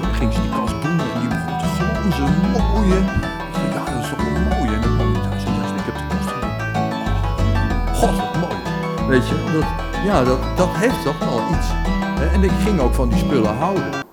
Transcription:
<<
  \new Staff \with { instrumentName = "Mandolin" } { \time 4/4 \key a \mixolydian \tempo 4 = 188 r4. c''8 cis''8 d''8 e''8 f''8 | g''8 fis''8 e''8 d''8 e''8 fis''8 g''8 gis''8 | a''8 cis''8 e''8 g''8 a''8 cis''8 e''8 g''8 | fis''8 g''8 b''8 g''8 fis''8 e''8 d''8 cis''8 |
b'2 r4. ees''8 | e''8 g''8 fis''8 a''8 g''8 b'8 e''8 a''8 | g''8 fis''8 g''8 fis''8 g''8 gis''8 a''8 cis'''8~ | cis'''8 r4. a''8 g''8 a''8 b''8 |
cis'''8 b''8 a''8 g''8 a''8 cis''8 e''8 a''8 | g''8 a''8 b''8 g''2~ g''8 | r2. g''8 f''8 | }
  \new Staff \with { instrumentName = "Five-string banjo" } { \time 4/4 \key a \mixolydian <a e' g'>8 cis'8 a8 cis'8 e'8 g'8 a8 e'8 | b8 g8 e'8 g'8 e'8 g8 b8 e'8 | cis'8 g8 e'8 g'8 e'8 g8 cis'8 e'8 | d'8 a8 d'8 d'8 d'8 a8 d'8 d'8 |
b8 d'8 d8 g8 d'8 g8 b8 d'8 | cis'8 g'8 cis'8 e'8 a8 cis'8 e'8 g'8 | b8 e'8 e8 g8 e'8 g8 b8 e'8 | cis'8 a8 e'8 g'8 cis'8 e'8 cis'8 a8 |
cis'8 e'8 e8 a8 e'8 a8 cis'8 e'8 | b8 e'8 e8 g8 e'8 g8 b8 e'8 | cis'4 cis'8 e'8 g8 cis'8 e'8 g'8 | }
  \new Staff \with { instrumentName = "Steel-string acoustic guitar" } { \time 4/4 \key a \mixolydian << { r4 <e a cis' e'>8 <cis' e'>8 r4 <e a cis' e'>8 <cis' e'>8 | r4 <e g b e'>4 r4 <e g b e'>4 | r4 <e g cis' e'>8 <cis' e'>8 r4 <e g cis' e'>8 <cis' e'>8 | r4 <a d' fis'>4 r4 <d a d' fis'>8 <d' fis'>8 |
r4 <d g b g'>4 r4 <d g b g'>8 <b g'>8 | r4 <e a cis' e'>8 <cis' e'>8 r4 <e a cis' e'>8 <cis' e'>8 | r4 <e g b e'>8 <b e'>8 r4 <e g b e'>4 | r4 <e a cis' e'>4 r4 <e a cis' e'>4 |
r4 <e a cis' e'>4 r4 <e a cis' e'>8 <cis' e'>8 | r4 <e g b e'>4 r4 <e g b e'>8 <b e'>8 | r4 <e g cis' e'>4 r2 | } \\ { a,2 e,2 | e,2 b,2 | a,2 e,2 | d2 a,2 |
g,2 d2 | a,2 e,2 | e,2 b,2 | a,2 e,2 |
a,2 e,2 | e,2 b,2 | a,2 b,4 cis4 | } >> }
  \new Staff \with { instrumentName = "Upright bass" } { \clef bass \time 4/4 \key a \mixolydian a,,2 e,2 | e,,4 d,4 cis,4 b,,4 | a,,2 e,,2 | d,4 cis,4 b,,4 a,,4 |
g,,2 d,2 | a,,2 g,,4 fis,,4 | e,,2 b,,2 | a,,2 e,,2 |
a,,2 e,,2 | e,,2 cis,4 b,,4 | a,,2 e,,2 | }
>>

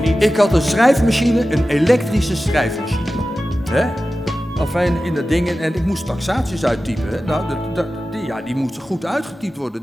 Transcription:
<<
  \new Staff \with { instrumentName = "Clean electric guitar" } { \time 4/4 \key a \major \tempo 4 = 100 a2~ a8 r4. | gis'8 a'16 b'8. cis''8 a'4 cis''8 b'8~ | b'2. r4 | a'1 | }
  \new Staff \with { instrumentName = "Synth keys" } { \time 4/4 \key a \major <a d' e' f' d''>4. r4 <a d' e' f' e''>4. | <a e' gis' cis''>8 <a e' gis' cis''>4. r4. <a e' gis' b'>8 | <b e' gis' e''>8 <b e' gis' d''>4. r4. <b e' gis' d''>8 | <a e' cis'' gis''>1 | }
  \new Staff \with { instrumentName = "Steel-string acoustic guitar" } { \clef bass \time 4/4 \key a \major <d f a e'>4 <d f a e'>4 <d f a e'>4 <d f a e'>4 | <a, e gis cis' e'>4 <e gis cis' e'>4 <e cis' e'>2 | <e gis b e'>4 <e gis b e'>4 <e gis b e'>2 | <a, e cis' e'>1 | }
  \new Staff \with { instrumentName = "Fingered electric bass" } { \clef bass \time 4/4 \key a \major d,8 r16 d,8 r16 d,4. a,8 d,8 | a,,8 r16 a,,8 r16 a,,8 e,8 a,,8 a,,8 fis,,8 | e,8 r16 e,8 r16 e,8 b,,8 gis,,8 gis,,8 e,,8 | a,,1 | }
  \new DrumStaff \with { instrumentName = "Drums" } \drummode { \time 4/4 <hh bd>16 hh16 hh16 <hh bd>16 <hh sn>8 <hh bd>16 hh16 hh16 hh16 <hh bd>16 hh16 <hh sn>8 <hh bd sn>16 hh16 | <hh bd>8 hh16 <hh bd>16 <hh sn>16 hh16 hh16 <hh bd>16 hh8 hh16 hh16 <hh sn>8 <hh bd sn>16 hh16 | <hh bd>8 hh16 <hh bd>16 <hh sn>16 hh16 <hh bd>16 hh16 hh8 <hh bd>16 hh16 <hh sn>8 <hh bd sn>16 hh16 | r4 r4 r4 r4 | }
>>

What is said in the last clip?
Niet. Ik had een schrijfmachine, een elektrische schrijfmachine. Hè? Afijn, in dat ding, en ik moest taxaties uittypen. Hè. Nou, dat, die, ja, die moesten goed uitgetypt worden.